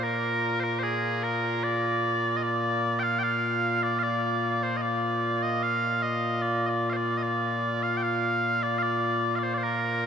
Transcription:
Already playing: A#2 A#3 F4
0.03 A#4
0.60 A#4 C5
0.79 G#4 C5
1.23 A#4
1.64 D5
2.37 D#5
2.43 D5
2.99 F5 G5
3.19 G5
3.23 F5
3.83 D5
3.99 F5
4.03 D5
4.63 C5
4.77 D#5
4.82 D5
5.43 D#5
5.63 F5
6.02 D#5
6.42 D5
6.66 D5 D#5
6.90 C5 F5
6.96 D5
7.17 D#5
7.23 D5
7.83 F5
7.97 G5
8.03 F5
8.63 D5
8.78 F5
8.82 D5
9.35 D5 F5
9.43 C5
9.54 C5 D5
9.63 A#4

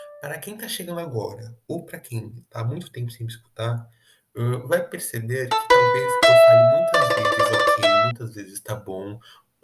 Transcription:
Already playing: D5
5.51 A4
5.70 B4
6.23 E5
6.94 D5
7.01 D5
7.10 D5
7.17 D5
7.25 D5
7.32 D5
7.39 D5
7.46 D5
7.53 D5
7.59 D5
7.67 D5
7.83 E5

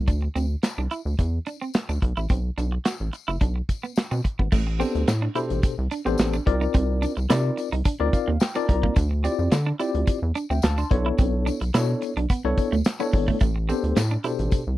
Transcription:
0.07 D2 D4, kick, closed hi-hat, tambourine
0.22 muted clean electric guitar stroke
0.35 D2 C4, closed hi-hat, tambourine
0.63 muted clean electric guitar stroke, snare, clap, closed hi-hat, tambourine
0.78 C2 D4
0.91 E4, closed hi-hat, tambourine
1.05 D2, tambourine
1.19 E2, muted clean electric guitar stroke, kick, closed hi-hat, tambourine
1.46 D4, closed hi-hat, tambourine
1.61 C4, tambourine
1.74 snare, clap, closed hi-hat, tambourine
1.89 D2 D4, tambourine
2.02 B1, muted clean electric guitar stroke, kick, closed hi-hat
2.17 A1 E4, tambourine
2.29 B1 C4, kick, closed hi-hat, tambourine
2.58 B1 D4, closed hi-hat, tambourine
2.72 muted clean electric guitar stroke
2.85 F#4, snare, clap, closed hi-hat, tambourine
3.00 A1
3.13 muted clean electric guitar stroke, closed hi-hat, tambourine
3.28 F#1 E4, tambourine
3.41 B1 D4, kick, closed hi-hat, tambourine
3.56 muted clean electric guitar stroke
3.69 kick, closed hi-hat, tambourine
3.83 B3, tambourine
3.96 snare, clap, closed hi-hat, tambourine
4.11 B2 C4, tambourine
4.24 muted clean electric guitar stroke, kick, closed hi-hat
4.39 G#1 B3, kick
4.52 A1 A3, kick, crash, tambourine
4.67 muted clean electric guitar stroke
4.79 B3 C4 D4 G4 A4 C5, closed hi-hat, tambourine
4.95 D2, closed hi-hat, tambourine
5.07 A2, muted clean electric guitar stroke, snare, clap, closed hi-hat, tambourine
5.22 D4
5.35 B2 D4 E4 G4 A4 C5, closed hi-hat, tambourine
5.50 A1, closed hi-hat, tambourine
5.63 muted clean electric guitar stroke, kick, closed hi-hat, tambourine
5.78 C2
5.91 D4, closed hi-hat, tambourine
6.05 A1 B3 C4 D4 G4 A4 C5, tambourine
6.18 A1, snare, clap, closed hi-hat, tambourine
6.33 D4, tambourine
6.46 C2 C4 D#4 F4 A#4 D5, muted clean electric guitar stroke, kick, closed hi-hat
6.61 D#4, tambourine
6.74 C2 C4, kick, closed hi-hat, tambourine
7.02 D4, closed hi-hat, tambourine
7.17 C2, muted clean electric guitar stroke, tambourine
7.29 C3 C4 D#4 E4 F4 A#4 D5, snare, clap, closed hi-hat, tambourine
7.57 muted clean electric guitar stroke, closed hi-hat, tambourine
7.72 C2 D#4, closed hi-hat
7.85 D4, kick, closed hi-hat, tambourine
8.00 D2 C4 D#4 F4 A#4 D5, muted clean electric guitar stroke
8.13 F5, kick, closed hi-hat, tambourine
8.28 D#2 A#3
8.40 G5, snare, clap, closed hi-hat, tambourine
8.55 C4 D#4 F4 A#4 D5 A5, tambourine
8.69 C2 A#5, muted clean electric guitar stroke, kick, closed hi-hat
8.83 A#3, kick
8.96 D2 D4, kick, closed hi-hat, tambourine
9.11 muted clean electric guitar stroke
9.24 C4 E4 F4 G4 D5, closed hi-hat, tambourine
9.39 F2, tambourine
9.51 D3, muted clean electric guitar stroke, snare, clap, closed hi-hat, tambourine
9.66 D4
9.79 C4 E4 F4 G4 D5, closed hi-hat, tambourine
9.95 D2, closed hi-hat
10.07 muted clean electric guitar stroke, kick, closed hi-hat, tambourine
10.22 E2
10.35 D4, closed hi-hat, tambourine
10.50 D2 C4 E5 G5, tambourine
10.62 D2 F5 A5, snare, clap, closed hi-hat, tambourine
10.78 D4 A5 C6, tambourine
10.91 B1 B3 D4 E4 A4 C#5, muted clean electric guitar stroke, kick, closed hi-hat
11.06 E4
11.18 B1 C4, kick, closed hi-hat, tambourine
11.46 D4, closed hi-hat, tambourine
11.61 B1, muted clean electric guitar stroke, closed hi-hat, tambourine
11.74 B2 B3 D4 E4 A4 C#5, snare, clap, closed hi-hat, tambourine
12.02 muted clean electric guitar stroke, closed hi-hat, tambourine
12.17 B1 D4, closed hi-hat
12.30 B3, kick, closed hi-hat, tambourine
12.44 C2 B3 D4 E4 A4 C#5, muted clean electric guitar stroke
12.57 kick, closed hi-hat, tambourine
12.72 D2 A3, tambourine
12.85 snare, clap, closed hi-hat, tambourine
13.00 B3 D4 E4 A4 C#5, tambourine
13.13 G#1, muted clean electric guitar stroke, kick, open hi-hat
13.28 A3, kick
13.40 A1 A3, kick, closed hi-hat, tambourine
13.56 muted clean electric guitar stroke
13.68 B3 C4 D4 G4 A4 C5, closed hi-hat, tambourine
13.83 D2, closed hi-hat
13.96 A2, muted clean electric guitar stroke, snare, clap, closed hi-hat, tambourine
14.11 D4
14.24 B2 D4 E4 G4 A4 C5, closed hi-hat, tambourine
14.39 A1, closed hi-hat, tambourine
14.51 muted clean electric guitar stroke, kick, closed hi-hat, tambourine
14.67 C2

